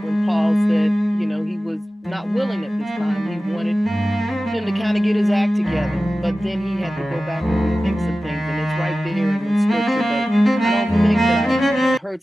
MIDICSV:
0, 0, Header, 1, 2, 480
1, 0, Start_track
1, 0, Tempo, 668151
1, 30, Time_signature, 6, 3, 24, 8
1, 1470, Tempo, 616016
1, 1950, Tempo, 595238
1, 4350, Tempo, 584226
1, 9555, End_track
2, 0, Start_track
2, 0, Title_t, "Cello"
2, 0, Program_c, 0, 42
2, 24, Note_on_c, 0, 56, 80
2, 1209, Note_off_c, 0, 56, 0
2, 1472, Note_on_c, 0, 53, 52
2, 1520, Note_off_c, 0, 53, 0
2, 1607, Note_on_c, 0, 56, 54
2, 1716, Note_on_c, 0, 55, 56
2, 1718, Note_off_c, 0, 56, 0
2, 1952, Note_on_c, 0, 56, 53
2, 1953, Note_off_c, 0, 55, 0
2, 2071, Note_off_c, 0, 56, 0
2, 2084, Note_on_c, 0, 58, 56
2, 2195, Note_on_c, 0, 56, 65
2, 2196, Note_off_c, 0, 58, 0
2, 2309, Note_on_c, 0, 55, 58
2, 2314, Note_off_c, 0, 56, 0
2, 2430, Note_off_c, 0, 55, 0
2, 2430, Note_on_c, 0, 53, 56
2, 2550, Note_off_c, 0, 53, 0
2, 2563, Note_on_c, 0, 55, 53
2, 2669, Note_on_c, 0, 56, 60
2, 2675, Note_off_c, 0, 55, 0
2, 2911, Note_off_c, 0, 56, 0
2, 2911, Note_on_c, 0, 43, 49
2, 2914, Note_on_c, 0, 58, 63
2, 3249, Note_off_c, 0, 43, 0
2, 3272, Note_on_c, 0, 60, 55
2, 3276, Note_off_c, 0, 58, 0
2, 3394, Note_off_c, 0, 60, 0
2, 3400, Note_on_c, 0, 58, 54
2, 3448, Note_off_c, 0, 58, 0
2, 3531, Note_on_c, 0, 55, 56
2, 3641, Note_off_c, 0, 55, 0
2, 3646, Note_on_c, 0, 56, 69
2, 4355, Note_off_c, 0, 56, 0
2, 4366, Note_on_c, 0, 36, 47
2, 4366, Note_on_c, 0, 51, 59
2, 4581, Note_off_c, 0, 36, 0
2, 4597, Note_off_c, 0, 51, 0
2, 4600, Note_on_c, 0, 53, 65
2, 4835, Note_off_c, 0, 53, 0
2, 4843, Note_on_c, 0, 55, 60
2, 4888, Note_off_c, 0, 55, 0
2, 4964, Note_on_c, 0, 56, 62
2, 5076, Note_off_c, 0, 56, 0
2, 5076, Note_on_c, 0, 55, 66
2, 5311, Note_off_c, 0, 55, 0
2, 5323, Note_on_c, 0, 51, 64
2, 5438, Note_off_c, 0, 51, 0
2, 5440, Note_on_c, 0, 49, 59
2, 5556, Note_off_c, 0, 49, 0
2, 5557, Note_on_c, 0, 51, 62
2, 5792, Note_on_c, 0, 38, 56
2, 5793, Note_off_c, 0, 51, 0
2, 5796, Note_on_c, 0, 53, 66
2, 6119, Note_off_c, 0, 38, 0
2, 6146, Note_off_c, 0, 53, 0
2, 6151, Note_on_c, 0, 55, 66
2, 6254, Note_on_c, 0, 53, 64
2, 6262, Note_off_c, 0, 55, 0
2, 6490, Note_off_c, 0, 53, 0
2, 6499, Note_on_c, 0, 51, 73
2, 7200, Note_off_c, 0, 51, 0
2, 7215, Note_on_c, 0, 55, 76
2, 7448, Note_off_c, 0, 55, 0
2, 7453, Note_on_c, 0, 56, 83
2, 7689, Note_off_c, 0, 56, 0
2, 7695, Note_on_c, 0, 58, 80
2, 7814, Note_off_c, 0, 58, 0
2, 7826, Note_on_c, 0, 60, 77
2, 7935, Note_on_c, 0, 58, 81
2, 7939, Note_off_c, 0, 60, 0
2, 8173, Note_on_c, 0, 56, 82
2, 8174, Note_off_c, 0, 58, 0
2, 8291, Note_off_c, 0, 56, 0
2, 8309, Note_on_c, 0, 60, 75
2, 8423, Note_on_c, 0, 58, 84
2, 8424, Note_off_c, 0, 60, 0
2, 8658, Note_off_c, 0, 58, 0
2, 8663, Note_on_c, 0, 41, 69
2, 8665, Note_on_c, 0, 56, 83
2, 8885, Note_off_c, 0, 41, 0
2, 8888, Note_on_c, 0, 58, 89
2, 8898, Note_off_c, 0, 56, 0
2, 9131, Note_off_c, 0, 58, 0
2, 9142, Note_on_c, 0, 60, 81
2, 9258, Note_on_c, 0, 61, 78
2, 9261, Note_off_c, 0, 60, 0
2, 9364, Note_on_c, 0, 60, 87
2, 9381, Note_off_c, 0, 61, 0
2, 9555, Note_off_c, 0, 60, 0
2, 9555, End_track
0, 0, End_of_file